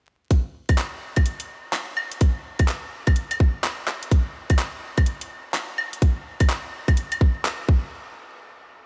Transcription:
0.31 kick, closed hi-hat
0.69 kick, closed hi-hat, claves
0.78 clap, closed hi-hat
1.16 kick, closed hi-hat, claves
1.26 closed hi-hat
1.40 closed hi-hat
1.73 clap, closed hi-hat
1.97 claves
2.11 closed hi-hat
2.21 kick, closed hi-hat
2.59 kick, closed hi-hat, claves
2.68 clap, closed hi-hat
3.07 kick, closed hi-hat, claves
3.16 closed hi-hat
3.31 closed hi-hat, claves
3.40 kick
3.64 clap, closed hi-hat
3.88 clap
4.03 closed hi-hat
4.11 kick, closed hi-hat
4.50 kick, closed hi-hat, claves
4.59 clap, closed hi-hat
4.98 kick, closed hi-hat, claves
5.06 closed hi-hat
5.21 closed hi-hat
5.54 clap, closed hi-hat
5.78 claves
5.93 closed hi-hat
6.02 kick, closed hi-hat
6.40 kick, closed hi-hat, claves
6.50 clap, closed hi-hat
6.88 kick, closed hi-hat, claves
6.97 closed hi-hat
7.12 closed hi-hat, claves
7.21 kick
7.45 clap, closed hi-hat
7.69 kick

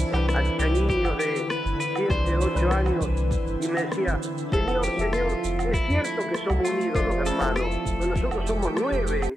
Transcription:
Already playing: D3 E3 C4 D4 E4 B4
0.11 C2 E3 C4 D4 G4, low woodblock, shaker
0.16 B4
0.28 E4, cross-stick, shaker
0.45 shaker
0.58 C2 G4, shaker
0.75 shaker
0.89 G4, kick, shaker
1.03 G1, low woodblock, shaker
1.19 G4, shaker
1.36 shaker
1.50 B4, cross-stick, shaker
1.65 G1, shaker
1.80 B4, shaker
1.95 low woodblock, shaker
2.08 C2 E3 C4 D4 C5 D5, kick, shaker
2.26 shaker
2.41 shaker
2.54 C2 E3 C4 D4 B4, shaker
2.71 cross-stick, shaker
2.86 low woodblock, shaker
3.01 C2, kick, shaker
3.17 shaker
3.31 kick, shaker
3.46 G1, shaker
3.62 shaker
3.77 low woodblock, shaker
3.92 cross-stick, shaker
4.06 G1, shaker
4.23 shaker
4.38 shaker
4.51 F1 F3 A3 C4 E4 A4, kick, shaker
4.68 low woodblock, shaker
4.83 G4, shaker
4.96 F1 F3 C4 E5, shaker
5.01 A4
5.13 F4, cross-stick, shaker
5.29 shaker
5.44 F1, shaker
5.59 low woodblock, shaker
5.73 E4, kick, shaker
5.89 F2, shaker
6.04 E4, shaker
6.20 shaker
6.34 cross-stick, shaker
6.49 C2, low woodblock, shaker
6.65 F4, shaker
6.81 shaker
6.94 F1 F3 C4 F4 G4 D5 E5, kick, shaker
7.11 shaker
7.26 A4, shaker
7.39 F1 F3 C4 E4 A4, low woodblock, shaker
7.56 A4, cross-stick, shaker
7.72 shaker
7.85 F1, kick, shaker
8.02 shaker
8.16 kick, shaker
8.30 F1, low woodblock, shaker
8.47 shaker
8.62 shaker
8.77 cross-stick, shaker
8.91 F1, shaker
9.07 shaker
9.22 low woodblock, shaker

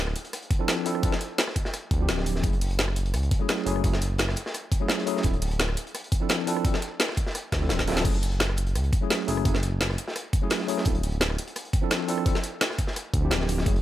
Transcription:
Already playing: D1
0.07 cross-stick
0.16 closed hi-hat
0.25 closed hi-hat
0.33 cross-stick, closed hi-hat
0.42 closed hi-hat
0.51 kick, closed hi-hat
0.59 F3 C4 D4 E4 A4
0.68 snare, closed hi-hat
0.85 F3 C4 D4 E4 A4, closed hi-hat, open hi-hat
0.95 cross-stick
1.02 F3 C4 D4 E4 A4, kick, closed hi-hat
1.12 snare
1.21 closed hi-hat
1.38 snare, closed hi-hat
1.47 cross-stick, snare
1.56 kick, closed hi-hat
1.65 snare
1.74 cross-stick, closed hi-hat
1.91 D2, kick, closed hi-hat
1.98 F3 C4 D4 E4
2.02 G4
2.08 D1, snare, closed hi-hat
2.18 snare
2.26 closed hi-hat, open hi-hat
2.36 snare
2.43 F#1 F#3 A3 C#4 E4 G#4, kick, closed hi-hat
2.53 closed hi-hat
2.61 closed hi-hat, open hi-hat
2.71 closed hi-hat
2.79 snare, closed hi-hat
2.88 cross-stick
2.96 closed hi-hat
3.06 closed hi-hat
3.14 C#2, cross-stick, closed hi-hat
3.23 closed hi-hat
3.31 kick, closed hi-hat
3.39 F#3 A3 C#4 E4 G#4
3.49 snare, closed hi-hat
3.65 F#1 F#3 A3 C#4 E4 G#4, closed hi-hat, open hi-hat
3.76 cross-stick
3.83 F#1 F#3 A3 C#4 E4 G#4, kick, closed hi-hat
3.93 snare
4.02 closed hi-hat
4.18 snare, closed hi-hat
4.28 cross-stick, snare
4.36 closed hi-hat
4.46 snare
4.54 cross-stick, closed hi-hat
4.72 kick, closed hi-hat
4.80 F#3 A3 C#4 E4 G#4
4.88 snare, closed hi-hat
4.98 snare
5.06 F#3 A3 C#4 E4 G#4, closed hi-hat, open hi-hat
5.17 snare
5.23 D1 F3 C4 E4, kick, closed hi-hat
5.33 closed hi-hat
5.42 closed hi-hat, open hi-hat
5.51 closed hi-hat
5.60 snare, closed hi-hat
5.69 cross-stick
5.77 closed hi-hat
5.87 closed hi-hat
5.95 cross-stick, closed hi-hat
6.04 closed hi-hat
6.12 kick, closed hi-hat
6.20 F3 C4 D4 E4 A4
6.29 snare, closed hi-hat
6.46 F3 C4 D4 E4 A4, closed hi-hat, open hi-hat
6.56 cross-stick
6.64 F3 C4 D4 E4 A4, kick, closed hi-hat
6.74 snare
6.82 closed hi-hat
7.00 snare, closed hi-hat
7.09 cross-stick, snare
7.17 kick, closed hi-hat
7.26 snare
7.35 cross-stick, closed hi-hat
7.52 D2, kick, snare, closed hi-hat
7.61 F3 C4 D4 E4 A4
7.69 D1, snare, closed hi-hat
7.78 kick, snare
7.87 F3 C4 D4 E4 A4, snare, closed hi-hat, open hi-hat
7.92 snare, closed hi-hat
7.96 snare, closed hi-hat
8.00 snare, closed hi-hat
8.04 F#1 F#3 A3 G#4, kick, closed hi-hat, crash
8.15 closed hi-hat
8.22 closed hi-hat, open hi-hat
8.32 closed hi-hat
8.40 snare, closed hi-hat
8.49 cross-stick
8.57 closed hi-hat
8.67 closed hi-hat
8.75 C#2, cross-stick, closed hi-hat
8.84 closed hi-hat
8.93 kick, closed hi-hat
9.01 F#3 A3 C#4 E4 G#4
9.10 snare, closed hi-hat
9.27 F#1 F#3 A3 C#4 E4 G#4, closed hi-hat, open hi-hat
9.37 cross-stick
9.44 F#1 F#3 A3 C#4 E4 G#4, kick, closed hi-hat
9.54 snare
9.63 closed hi-hat
9.81 snare, closed hi-hat
9.89 cross-stick, snare
9.98 closed hi-hat
10.08 snare
10.16 cross-stick, closed hi-hat
10.33 kick, closed hi-hat
10.41 F#3 A3 C#4 E4 G#4
10.50 snare, closed hi-hat
10.60 snare
10.67 F#3 A3 C#4 E4 G#4, closed hi-hat, open hi-hat
10.78 snare
10.85 D1 F3 C4 D4 E4, kick, closed hi-hat
10.95 closed hi-hat
11.03 closed hi-hat, open hi-hat
11.12 closed hi-hat
11.21 snare, closed hi-hat
11.30 cross-stick
11.38 closed hi-hat
11.47 closed hi-hat
11.56 cross-stick, closed hi-hat
11.65 closed hi-hat
11.73 kick, closed hi-hat
11.82 F3 C4 D4 E4 A4
11.91 snare, closed hi-hat
12.07 F3 C4 D4 E4 A4, closed hi-hat, open hi-hat
12.18 cross-stick
12.25 F3 C4 D4 E4 A4, kick, closed hi-hat
12.35 snare
12.44 closed hi-hat
12.61 snare, closed hi-hat
12.70 cross-stick, snare
12.78 kick, closed hi-hat
12.87 snare
12.96 cross-stick, closed hi-hat
13.14 D2, kick, closed hi-hat
13.21 F3 C4 D4 E4
13.25 G4
13.31 D1, snare, closed hi-hat
13.41 snare
13.49 closed hi-hat, open hi-hat
13.58 snare
13.65 F#1 F#3 A3 C#4 E4 G#4, kick, closed hi-hat
13.76 closed hi-hat

